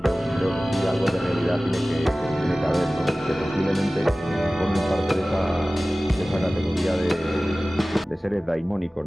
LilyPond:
<<
  \new Staff \with { instrumentName = "Upright piano" } { \time 12/8 \key a \major \tempo 4. = 60 <a g' b' cis'' e''>2. <d fis' a' c'' e''>2. | <e fis' gis' b' d''>1. | }
  \new Staff \with { instrumentName = "Tonewheel organ" } { \time 12/8 \key a \major <a, b cis' g'>2. <d c' e' fis'>2. | <e, gis d' fis'>1. | }
  \new DrumStaff \with { instrumentName = "Drums" } \drummode { \time 12/8 <hh bd>4 hh8 <hh ss>4 hh8 <hh bd>4 hh8 <hh ss>4 hh8 | <hh bd>4 hh8 <hh ss>4 hh8 <hh bd>4 hh8 <hh ss>4 sn16 sn16 | }
>>